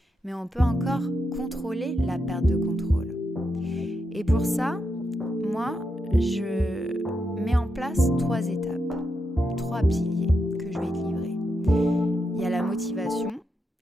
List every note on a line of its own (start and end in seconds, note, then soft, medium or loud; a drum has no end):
0.58 0.95 C3 loud
0.58 2.35 F3 medium
0.58 0.95 A#3 medium
0.58 2.36 C4 medium
0.58 2.36 D4 medium
0.58 0.95 D4 medium
0.58 0.96 F4 loud
0.58 2.37 A#4 medium
0.58 kick loud
0.58 closed hi-hat medium
0.85 closed hi-hat medium
1.06 closed hi-hat medium
1.31 muted clean electric guitar stroke medium
1.31 closed hi-hat medium
1.52 muted clean electric guitar stroke soft
1.52 clap loud
1.52 closed hi-hat medium
1.77 muted clean electric guitar stroke soft
1.77 closed hi-hat medium
1.98 2.44 C3 medium
1.98 2.44 A#3 medium
1.98 2.44 D4 medium
1.98 2.44 F4 medium
1.98 kick medium
1.98 closed hi-hat medium
2.24 closed hi-hat medium
2.43 4.20 F3 medium
2.43 4.20 A3 medium
2.43 4.21 E4 medium
2.43 4.21 G4 medium
2.43 kick loud
2.43 closed hi-hat medium
2.69 closed hi-hat medium
2.90 muted clean electric guitar stroke soft
2.90 kick loud
3.16 closed hi-hat soft
3.36 3.83 F2 medium
3.36 3.83 A3 medium
3.36 3.83 E4 medium
3.36 3.83 G4 medium
3.36 clap loud
3.36 closed hi-hat loud
3.62 closed hi-hat medium
3.82 closed hi-hat medium
4.08 closed hi-hat medium
4.27 6.04 F3 medium
4.27 4.64 A#3 loud
4.27 6.05 A#3 medium
4.27 4.65 D4 medium
4.27 6.05 D4 medium
4.27 4.65 A4 loud
4.27 6.06 A4 medium
4.27 kick loud
4.27 closed hi-hat medium
4.54 closed hi-hat medium
4.75 closed hi-hat medium
5.00 muted clean electric guitar stroke medium
5.00 closed hi-hat soft
5.21 muted clean electric guitar stroke soft
5.21 clap loud
5.21 closed hi-hat medium
5.46 muted clean electric guitar stroke soft
5.46 closed hi-hat medium
5.67 6.13 A#3 medium
5.67 6.14 D4 medium
5.67 6.14 A4 medium
5.67 closed hi-hat medium
5.92 closed hi-hat medium
6.12 7.89 G3 medium
6.12 7.89 A#3 medium
6.12 7.90 F4 medium
6.12 7.90 A4 medium
6.12 kick loud
6.12 closed hi-hat medium
6.38 closed hi-hat medium
6.59 muted clean electric guitar stroke soft
6.59 kick medium
6.85 closed hi-hat soft
7.05 7.52 G2 medium
7.05 7.52 A#3 medium
7.05 7.52 F4 medium
7.05 7.52 A4 medium
7.05 clap loud
7.05 closed hi-hat loud
7.31 closed hi-hat medium
7.52 kick loud
7.52 closed hi-hat medium
7.78 closed hi-hat medium
7.97 8.34 C3 loud
7.97 9.74 F3 medium
7.97 8.34 A#3 medium
7.97 9.74 C4 medium
7.97 9.75 D4 medium
7.97 8.34 D4 medium
7.97 8.34 F4 loud
7.97 9.75 A#4 medium
7.97 kick loud
7.97 closed hi-hat medium
8.24 closed hi-hat medium
8.45 closed hi-hat medium
8.69 muted clean electric guitar stroke medium
8.69 closed hi-hat medium
8.90 muted clean electric guitar stroke soft
8.90 clap loud
8.90 closed hi-hat medium
9.15 muted clean electric guitar stroke soft
9.15 closed hi-hat medium
9.36 9.83 C3 medium
9.36 9.83 A#3 medium
9.36 9.83 D4 medium
9.36 9.83 F4 loud
9.36 kick medium
9.36 closed hi-hat medium
9.62 closed hi-hat medium
9.81 11.58 F3 medium
9.81 11.59 A3 medium
9.81 11.59 E4 medium
9.81 11.60 G4 medium
9.81 kick loud
9.81 closed hi-hat loud
10.09 closed hi-hat medium
10.29 muted clean electric guitar stroke soft
10.29 kick loud
10.54 closed hi-hat soft
10.75 11.21 F2 medium
10.75 11.21 A3 medium
10.75 11.21 E4 medium
10.75 11.21 G4 medium
10.75 clap loud
10.75 closed hi-hat medium
11.00 closed hi-hat medium
11.22 closed hi-hat medium
11.47 closed hi-hat medium
11.66 13.30 F3 medium
11.66 13.30 A#3 medium
11.66 12.03 A#3 loud
11.66 12.03 D4 medium
11.66 13.30 D4 medium
11.66 12.03 A4 loud
11.66 13.30 A4 medium
11.66 kick loud
11.66 closed hi-hat medium
11.93 closed hi-hat medium
12.14 closed hi-hat medium
12.39 muted clean electric guitar stroke medium
12.39 closed hi-hat medium
12.59 muted clean electric guitar stroke soft
12.59 clap loud
12.59 closed hi-hat medium
12.85 muted clean electric guitar stroke soft
12.85 closed hi-hat medium
13.05 13.30 A#3 medium
13.05 13.30 D4 medium
13.05 13.30 A4 medium
13.05 closed hi-hat medium